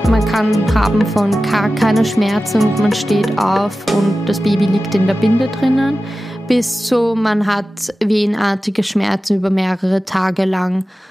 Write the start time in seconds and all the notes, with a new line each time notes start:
Already playing: A2 E3 A3 C#4 G#4
0.04 E3 A3 C#4 G#4, kick, shaker
0.21 shaker
0.36 shaker
0.53 E3 A3 C#4 G#4, shaker
0.68 kick, cross-stick, shaker
0.85 E3 A3 C#4 G#4, shaker
1.01 cross-stick
1.18 shaker
1.32 D3 F#3 A3 C#4 F#4, shaker
1.50 shaker
1.81 D3 A3 C#4 F#4, cross-stick, shaker
1.96 shaker
2.13 shaker
2.29 shaker
2.46 shaker
2.60 D3 A3 C#4 F#4, shaker
2.77 shaker
2.91 cross-stick, shaker
3.09 D3 A3 C#4 F#4, shaker
3.24 cross-stick, shaker
3.40 shaker
3.56 cross-stick
3.73 shaker
3.87 A2 E3 A3 C#4 G#4, snare, open hi-hat